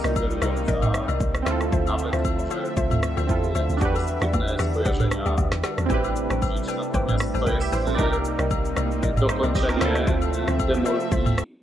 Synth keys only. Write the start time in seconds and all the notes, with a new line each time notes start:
Already playing: D#4 G4 A#4 D5
1.42 C4 E4
1.48 F4 A4
3.27 C4 E4 F4 A4
3.77 D4 F#4
3.82 G4 B4
5.86 C4 E4
5.91 G4 B4
7.47 B4 G5
7.61 G4 E5
7.73 E4 C5
7.87 C4 A4
7.95 D#4 D5
8.00 G4 A#4
9.29 D#4 C5
9.55 G4 D#5
9.70 D4 A#4
9.77 C4 E4
9.82 F4 A4